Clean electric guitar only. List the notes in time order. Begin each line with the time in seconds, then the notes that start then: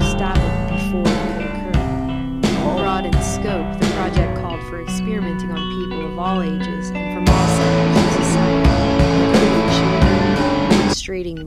Already playing: G3 A3
0.01 G4
0.35 A3
0.71 G3
1.05 A3
1.40 D4
1.75 C3
2.09 E3
2.44 G3
2.77 G4
3.13 G3
3.48 E3
3.83 G3
4.18 B2
4.52 B2
4.88 F#3
5.22 B3
5.57 F#4
5.91 B3
6.25 F#3
6.60 B3
6.95 D4